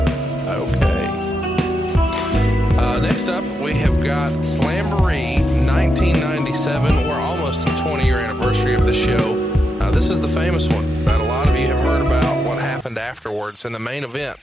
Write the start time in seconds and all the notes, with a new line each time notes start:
Already playing: C#3 B3 E4 A#4 C#5 D#5
0.05 snare, closed hi-hat, shaker
0.07 shaker
0.30 shaker
0.43 shaker
0.45 shaker
0.67 B1, shaker
0.81 E2 E3 G3 B3 G4 D5 F#5, kick, closed hi-hat, shaker
1.07 shaker
1.21 shaker
1.43 F#4
1.58 snare, closed hi-hat, shaker
1.82 shaker
1.95 E4, kick, shaker
2.20 shaker
2.32 G#1 G#3 D#4 F#4 A#4, closed hi-hat, shaker
2.35 B3 B4, shaker
2.59 shaker
2.70 G#3 D#4 F#4 A#4 C#5, kick, shaker
2.95 A#1, high woodblock
3.08 snare, closed hi-hat, shaker
3.11 shaker
3.34 shaker
3.46 shaker
3.49 shaker
3.71 A#1, shaker
3.85 D#2 D#3 D#4 F4 F#4 C#5, kick, closed hi-hat, shaker
4.11 shaker
4.24 shaker
4.26 shaker
4.61 F#5 A#5, snare, closed hi-hat, shaker
4.85 F5 G#5, shaker
4.99 D#5 F#5, kick, shaker
5.23 C#5 F5, shaker
5.37 C#2 C#3 B3 D#4, kick, closed hi-hat, shaker
5.38 E4 C#5, shaker
5.63 shaker
5.74 C#3 B3 E4 D#5 E5, shaker
5.98 C#2, high woodblock
6.12 snare, closed hi-hat, shaker
6.15 shaker
6.37 A#5 C#6, shaker
6.51 A#5, shaker
6.53 F#5, shaker
6.75 B1 E5 G#5, shaker
6.88 E2 E3 B3 G4 A4 D5 F#5, kick, closed hi-hat, shaker
7.15 shaker
7.28 shaker
7.30 shaker
7.52 shaker
7.66 G4, snare, closed hi-hat, shaker
7.68 shaker
7.90 shaker
8.03 kick, shaker
8.28 high woodblock, shaker
8.40 G#1 G#3 D#4 F#4, closed hi-hat, shaker
8.43 A#4 B4, shaker
8.67 shaker
8.79 G#3 D#4 F#4 A#4 C#5, kick, high woodblock, shaker
9.03 A#1, high woodblock, shaker
9.16 snare, closed hi-hat, shaker
9.19 shaker
9.42 shaker
9.54 kick, shaker
9.57 shaker
9.79 A#1, shaker
9.92 D#2 D#3 D#4 F4 F#4 B4, kick, closed hi-hat, shaker
10.02 C#5
10.19 shaker
10.32 shaker
10.34 shaker
10.70 snare, closed hi-hat, shaker
10.71 shaker
10.94 shaker
11.07 G#4, kick, shaker
11.32 shaker
11.44 C#2 C#3 C#4, kick, closed hi-hat, shaker
11.46 E4 F#4 B4 D#5, shaker
11.70 shaker
11.83 C#3 C#4 E4 B4 D#5, shaker
12.06 C#2, high woodblock
12.20 snare, closed hi-hat, shaker
12.23 shaker
12.45 shaker
12.58 shaker
12.61 shaker